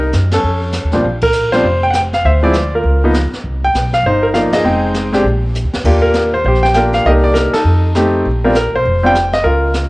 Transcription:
Already playing: upright bass C2, grand piano D#4 A#4
0.13 upright bass F#2, snare, hi-hat pedal
0.31 grand piano C#4 A4, snare, ride
0.43 upright bass F2, brush sweep
0.72 snare, hi-hat pedal
0.84 upright bass D#2
0.91 upright bass B1, grand piano A#2 F3 G3 C4 D4, snare
1.03 upright bass A#1, brush sweep
1.21 grand piano A#4, kick, ride
1.33 hi-hat pedal
1.52 grand piano F3 G3 C4 D4 C5, snare
1.63 upright bass F1, brush sweep
1.83 grand piano G5
1.90 grand piano F#5, snare, hi-hat pedal
1.95 grand piano G5
2.13 grand piano F5, snare
2.24 upright bass D2, grand piano C5 E5, brush sweep
2.43 grand piano F3 G#3 C4 E4 D5
2.53 snare, hi-hat pedal
2.75 grand piano F4 A#4
2.84 upright bass C#2, brush sweep
3.04 grand piano F3 A#3 B3 D#4
3.14 snare, hi-hat pedal
3.32 muted upright bass stroke, snare
3.44 upright bass C2, brush sweep
3.65 grand piano G5
3.74 upright bass B1, snare, hi-hat pedal
3.93 grand piano F5, snare
4.03 upright bass G1, grand piano D#4 C5, brush sweep
4.23 grand piano A#4
4.34 grand piano F3 A#3 D#4 D5 F5, snare, hi-hat pedal
4.52 grand piano G#4 D#5, muted upright bass stroke, snare, ride
4.64 upright bass F1, grand piano G#3 C4 D#4 G5, brush sweep
4.94 snare, hi-hat pedal
5.13 grand piano G#3 C4 D4 G4, snare
5.23 upright bass A#1, brush sweep
5.55 hi-hat pedal
5.63 upright bass D2
5.74 upright bass E2, snare
5.84 upright bass D#2, grand piano A#3 D4 F4 G4, brush sweep, kick, crash
6.02 grand piano A#4
6.13 snare, hi-hat pedal
6.34 grand piano C5
6.44 upright bass A#1, grand piano G4 C5, brush sweep
6.55 snare
6.63 grand piano G5, snare
6.74 grand piano A#3 D4 F4 A#4 G5, snare, hi-hat pedal
6.93 grand piano F5, snare
7.05 upright bass C2, grand piano A#3 D4 D#4 G4 A#4 D#5, brush sweep
7.24 grand piano D5
7.34 grand piano A#4, snare, hi-hat pedal
7.53 grand piano D#4 A4, muted upright bass stroke, snare, ride
7.64 upright bass F2, brush sweep
7.95 grand piano A3 C4 D#4 G4, snare, hi-hat pedal
8.25 upright bass A#1, brush sweep
8.45 grand piano G3 C4 D4 F4 A#4
8.55 grand piano A#4, snare, hi-hat pedal
8.74 upright bass B1, grand piano C5
8.85 upright bass F1, brush sweep
9.03 grand piano G3 C4 D4 F4 G5
9.15 snare, hi-hat pedal
9.33 grand piano D#5, snare
9.44 upright bass C#2, grand piano F4 A#4, brush sweep
9.74 snare, hi-hat pedal

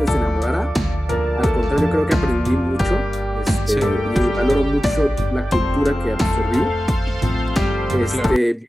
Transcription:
Already playing: grand piano A#3 A#4 D5, analog synth pad D5 F5 D6
0.07 analog synth bass D2, grand piano F3 A3 D4 A4, analog synth pad A5, kick, closed hi-hat
0.42 closed hi-hat
0.75 analog synth bass D2, kick, snare, closed hi-hat
1.09 grand piano F3 A#3 D4 A4 A#4, closed hi-hat, floor tom
1.43 grand piano A3 A4, kick, closed hi-hat
1.63 snare
1.77 analog synth bass F2, closed hi-hat, floor tom
2.11 analog synth bass D2, grand piano F3 F4, kick, snare, closed hi-hat
2.45 analog synth bass F1, closed hi-hat, floor tom
2.79 analog synth bass G1, grand piano G3 A#3 D4 G4, analog synth pad G4 G5, kick, closed hi-hat
3.13 closed hi-hat
3.47 analog synth bass G1, kick, snare, closed hi-hat
3.81 grand piano G3 A3 A#3 D4 A4, closed hi-hat, floor tom
4.16 analog synth bass G1, grand piano G3 G4, kick, closed hi-hat
4.35 snare
4.49 closed hi-hat, floor tom
4.83 analog synth bass A#1, grand piano D4 D5, kick, snare, closed hi-hat
5.17 analog synth bass G1, closed hi-hat, floor tom
5.51 analog synth bass F1, grand piano F3 A3 C4 C5, analog synth pad A4 C5 F5 C6, kick, closed hi-hat
5.85 closed hi-hat
6.19 analog synth bass F1, grand piano A3 A4, kick, snare, closed hi-hat
6.54 grand piano A3 A4, closed hi-hat, floor tom
6.88 kick, closed hi-hat
7.07 snare
7.22 analog synth bass A1, grand piano F3 A3 C4, closed hi-hat, floor tom
7.56 analog synth bass G1, grand piano G3 G4, kick, snare, closed hi-hat
7.90 analog synth bass G1, closed hi-hat, floor tom
8.24 analog synth bass F1, grand piano F3 A3 C4 A4, analog synth pad D#5, kick, closed hi-hat

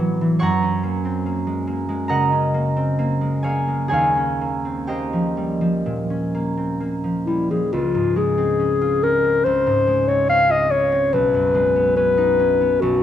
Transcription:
Already playing: harp A2 E3 A3 B3 D5 E5 G5 A5 B5 C6 D6 E6
0.00 harp F#3
0.21 harp E3
0.39 harp F#2 C#5 F#5 A#5 C#6
0.62 harp C#4
0.83 harp A#3
1.05 harp C4
1.26 harp A#3
1.47 harp G#3
1.67 harp A#3
1.89 harp G#3
2.08 harp C#3 A#4 D#5 F#5 A#5
2.32 harp C#4
2.54 harp A#3
2.77 harp C4
2.99 harp A#3
3.21 harp G#3
3.43 harp A#3 G#4 C#5 F5 G#5
3.68 harp G#3
3.88 harp D#2 G#4 C#5 G#5
3.93 harp F5
4.17 harp C#4
4.41 harp A#3
4.65 harp C4
4.87 harp A#3 G4 C5 D#5 G5
5.13 harp F3
5.37 harp G3
5.61 harp F3
5.86 harp A#2
6.10 harp C#4
6.34 harp A#3
6.57 harp C4
6.80 harp A#3
7.04 harp F3
7.26 harp G3, clarinet E4
7.51 harp F3, clarinet G#4
7.73 harp C#2, clarinet F4
7.95 harp G#2
8.16 harp G#3, clarinet G#4
8.38 harp C4
8.60 harp C#4
8.81 harp F4
9.03 harp C#4, clarinet A#4
9.24 harp C4
9.45 harp C#2, clarinet C5
9.67 harp G#2
9.87 harp G#3
10.08 harp C4, clarinet C#5
10.29 harp C#4, clarinet F5
10.49 harp F4, clarinet D#5
10.71 harp C#4, clarinet C#5
10.92 harp C4
11.13 harp B1, clarinet B4
11.34 harp F#2
11.55 harp G#3
11.76 harp B3
11.96 harp C#4, clarinet B4
12.18 harp D#4
12.40 harp C#4
12.61 harp B3
12.81 harp B1, clarinet F#4

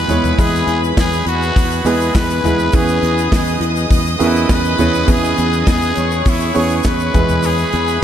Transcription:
Already playing: grand piano E3 G#3 B3 E4 G#4 B4, trumpet B4, violin section B4 B5
0.08 fingered electric bass E2, grand piano G#3 B3 E4 G#4 C#5, floor tom, hi-hat pedal, open hi-hat, shaker
0.24 floor tom, shaker
0.38 fingered electric bass E2, grand piano E3 G#3 B3 E4 G#4 B4, trumpet G#4, kick, hi-hat pedal, open hi-hat, shaker
0.55 shaker
0.67 fingered electric bass E2, hi-hat pedal, open hi-hat
0.84 shaker
0.97 fingered electric bass E2, trumpet G#4, kick, snare, clap, hi-hat pedal, open hi-hat, shaker
1.13 shaker
1.26 fingered electric bass E2, trumpet F#4, hi-hat pedal, open hi-hat
1.42 shaker
1.56 fingered electric bass E2, kick, hi-hat pedal, open hi-hat, shaker
1.71 shaker
1.85 fingered electric bass E2, grand piano G#3 B3 E4 G#4 B4, trumpet G#4, hi-hat pedal, open hi-hat, shaker
2.00 shaker
2.15 fingered electric bass E2, trumpet B4, kick, snare, clap, hi-hat pedal, open hi-hat, shaker
2.30 shaker
2.44 fingered electric bass E2, grand piano G#3 B3 E4 G#4 B4, floor tom, hi-hat pedal, open hi-hat, shaker
2.59 shaker
2.72 fingered electric bass E2, grand piano E3 B3 C#4 E4 G#4 B4, trumpet G#4, violin section D#5 D#6, kick, hi-hat pedal, open hi-hat, shaker
2.88 shaker
3.03 fingered electric bass E2, hi-hat pedal, open hi-hat
3.18 shaker
3.32 fingered electric bass E2, trumpet G#4, kick, snare, clap, hi-hat pedal, open hi-hat, shaker
3.47 shaker
3.60 fingered electric bass E2, hi-hat pedal, open hi-hat
3.76 shaker
3.90 fingered electric bass E2, kick, hi-hat pedal, open hi-hat, shaker
4.06 shaker
4.19 fingered electric bass E2, grand piano B3 C#4 E4 G#4 A#4, trumpet E4, hi-hat pedal, open hi-hat, shaker
4.27 grand piano B4
4.36 shaker
4.49 fingered electric bass E2, trumpet B4, kick, snare, clap, hi-hat pedal, open hi-hat, shaker
4.65 shaker
4.78 fingered electric bass E2, grand piano B3 C#4 E4 G#4 C#5, floor tom, hi-hat pedal, open hi-hat, shaker
4.94 shaker
5.07 fingered electric bass E2, grand piano E3 B3 C#4 E4 G#4 B4, trumpet G#4, kick, hi-hat pedal, open hi-hat, shaker
5.24 shaker
5.37 fingered electric bass E2, hi-hat pedal, open hi-hat, shaker
5.53 shaker
5.67 fingered electric bass E2, trumpet G#4, kick, snare, clap, hi-hat pedal, open hi-hat, shaker
5.82 shaker
5.95 fingered electric bass E2, violin section C#5 C#6, hi-hat pedal, open hi-hat, shaker
6.11 shaker
6.25 fingered electric bass E2, trumpet E4, kick, hi-hat pedal, open hi-hat, shaker
6.40 shaker
6.54 fingered electric bass E2, grand piano B3 C#4 E4 G#4 C#5, hi-hat pedal, open hi-hat, shaker
6.58 trumpet G#4
6.69 shaker
6.83 fingered electric bass E2, trumpet B4, kick, snare, clap, hi-hat pedal, open hi-hat, shaker
6.99 shaker
7.14 fingered electric bass E2, grand piano E3 G#3 B3 E4 G#4 B4, violin section B4 B5, kick, floor tom, hi-hat pedal, open hi-hat, shaker
7.29 floor tom, shaker
7.43 trumpet G#4, hi-hat pedal, open hi-hat, shaker
7.58 shaker
7.73 fingered electric bass E2, hi-hat pedal, open hi-hat
7.88 shaker

